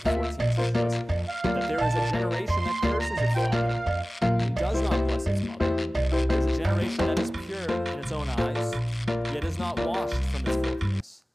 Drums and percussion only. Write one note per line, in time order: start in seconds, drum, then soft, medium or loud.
0.05 cowbell medium
0.05 high conga medium
0.05 short guiro medium
0.23 short guiro medium
0.40 cowbell loud
0.40 long guiro medium
0.75 cowbell medium
0.75 high conga medium
0.75 short guiro medium
0.93 short guiro medium
1.10 cowbell medium
1.10 long guiro medium
1.44 cowbell medium
1.44 high conga medium
1.44 low conga medium
1.44 low timbale medium
1.44 short guiro medium
1.61 short guiro medium
1.78 cowbell loud
1.78 long guiro medium
2.13 cowbell medium
2.13 high conga medium
2.13 short guiro medium
2.31 short guiro medium
2.48 cowbell medium
2.48 long guiro medium
2.66 high conga medium
2.83 cowbell medium
2.83 high conga medium
2.83 low timbale medium
2.83 short guiro medium
3.00 short guiro medium
3.17 cowbell loud
3.17 long guiro medium
3.52 cowbell medium
3.52 high conga medium
3.52 short guiro medium
3.69 short guiro medium
3.87 cowbell medium
3.87 long guiro medium
4.22 cowbell medium
4.22 high conga medium
4.22 low conga medium
4.22 low timbale medium
4.22 short guiro medium
4.39 low conga medium
4.39 short guiro medium
4.56 cowbell loud
4.56 long guiro medium
4.91 cowbell medium
4.91 high conga medium
4.91 short guiro medium
5.09 short guiro medium
5.26 cowbell medium
5.26 long guiro medium
5.43 high conga medium
5.60 cowbell medium
5.60 high conga medium
5.60 short guiro medium
5.78 short guiro medium
5.95 cowbell loud
5.95 long guiro medium
6.30 cowbell medium
6.30 high conga medium
6.30 short guiro medium
6.47 short guiro medium
6.65 cowbell medium
6.65 high timbale medium
6.65 long guiro medium
6.82 high conga medium
6.82 low timbale medium
6.99 cowbell medium
6.99 low conga medium
6.99 low timbale loud
6.99 short guiro medium
7.17 low conga medium
7.17 low timbale medium
7.17 short guiro medium
7.34 high timbale medium
7.34 long guiro medium
7.69 high conga medium
7.69 high timbale medium
7.69 short guiro medium
7.86 high timbale medium
7.86 short guiro medium
8.02 high timbale medium
8.02 long guiro medium
8.38 high conga medium
8.38 high timbale medium
8.38 short guiro medium
8.55 high timbale medium
8.55 short guiro medium
8.73 high timbale medium
8.73 long guiro medium
9.08 high conga medium
9.08 high timbale medium
9.08 short guiro medium
9.25 high timbale medium
9.25 short guiro medium
9.42 high timbale medium
9.42 long guiro medium
9.60 high conga medium
9.77 high conga medium
9.77 high timbale medium
9.77 low timbale medium
9.77 short guiro medium
9.94 high timbale medium
9.94 short guiro medium
10.12 high timbale medium
10.12 long guiro medium
10.46 high conga medium
10.46 high timbale medium
10.46 short guiro medium
10.64 high timbale medium
10.64 short guiro medium
10.81 high timbale medium
10.81 long guiro medium